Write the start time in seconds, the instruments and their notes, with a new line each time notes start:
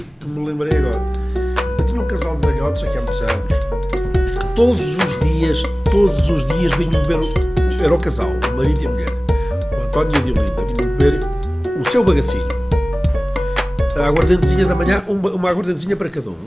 0.71 808-style bass B1, upright piano F#4, kick, closed hi-hat
0.93 upright piano G4, closed hi-hat
1.14 closed hi-hat
1.35 upright piano F#4, closed hi-hat
1.57 upright piano B4, clap
1.79 808-style bass B1, upright piano A#4, kick, closed hi-hat
1.90 closed hi-hat
2.00 upright piano B4
2.22 cross-stick, closed hi-hat
2.43 808-style bass F#1, upright piano A#4, kick, closed hi-hat
2.64 808-style bass F#2, upright piano D5
2.76 808-style bass F#1, closed hi-hat
2.86 808-style bass F#1, upright piano C#5
3.07 upright piano B4, closed hi-hat
3.29 808-style bass F#2, clap, closed hi-hat
3.40 808-style bass F#1
3.50 808-style bass F#1, upright piano C#5, kick
3.62 closed hi-hat
3.72 upright piano A#4
3.83 closed hi-hat
3.90 upright piano F#4, cross-stick, closed hi-hat
3.97 closed hi-hat
4.14 808-style bass E1, upright piano F#4, kick, closed hi-hat
4.36 upright piano G4, closed hi-hat
4.57 808-style bass E2, closed hi-hat
4.79 upright piano F#4, closed hi-hat
5.00 upright piano B4, clap
5.21 808-style bass B1, upright piano A#4, kick, closed hi-hat
5.33 closed hi-hat
5.43 upright piano B4
5.64 cross-stick, closed hi-hat
5.86 808-style bass F#1, upright piano A#4, kick, closed hi-hat
6.07 upright piano D5
6.19 808-style bass F#1, kick, closed hi-hat
6.29 808-style bass F#1, upright piano C#5
6.50 upright piano B4, cross-stick, closed hi-hat
6.72 clap, closed hi-hat
6.93 808-style bass E1, upright piano C#5, kick
7.04 closed hi-hat
7.14 upright piano A#4
7.26 closed hi-hat
7.31 closed hi-hat
7.36 808-style bass E1, upright piano F#4, kick, cross-stick, closed hi-hat
7.42 closed hi-hat
7.57 808-style bass B1, upright piano F#4, kick, closed hi-hat
7.79 upright piano G4, closed hi-hat
8.00 closed hi-hat
8.21 upright piano F#4, closed hi-hat
8.43 upright piano B4, clap
8.64 808-style bass B1, upright piano A#4, kick, closed hi-hat
8.76 closed hi-hat
8.86 upright piano B4
9.07 cross-stick, closed hi-hat
9.29 808-style bass F#1, upright piano A#4, kick, closed hi-hat
9.50 808-style bass F#2, upright piano D5
9.62 808-style bass F#1, closed hi-hat
9.72 808-style bass F#1, upright piano C#5
9.93 upright piano B4, closed hi-hat
10.14 808-style bass F#2, clap, closed hi-hat
10.26 808-style bass F#1
10.36 808-style bass F#1, upright piano C#5, kick
10.47 closed hi-hat
10.57 upright piano A#4
10.69 closed hi-hat
10.75 upright piano F#4, cross-stick, closed hi-hat
10.83 closed hi-hat
11.00 808-style bass E1, upright piano F#4, kick, closed hi-hat
11.22 upright piano G4, closed hi-hat
11.43 808-style bass E2, closed hi-hat
11.64 upright piano F#4, closed hi-hat
11.86 upright piano B4, clap
12.07 808-style bass B1, upright piano A#4, kick, closed hi-hat
12.19 closed hi-hat
12.28 upright piano B4
12.50 cross-stick, closed hi-hat
12.72 808-style bass F#1, upright piano A#4, kick, closed hi-hat
12.93 upright piano D5
13.04 808-style bass F#1, kick, closed hi-hat
13.14 808-style bass F#1, upright piano C#5
13.36 upright piano B4, cross-stick, closed hi-hat
13.57 clap, closed hi-hat
13.79 808-style bass E1, upright piano C#5, kick
13.90 closed hi-hat
14.00 upright piano A#4
14.12 closed hi-hat
14.17 closed hi-hat
14.21 808-style bass E1, upright piano F#4, kick, cross-stick, closed hi-hat
14.27 closed hi-hat
14.42 808-style bass B1, synth pluck C#3, upright piano F#4, flute section B4 C#5 F#5 C#6, kick, closed hi-hat
14.65 synth pluck F#3, upright piano G4, closed hi-hat
14.86 synth pluck B3, closed hi-hat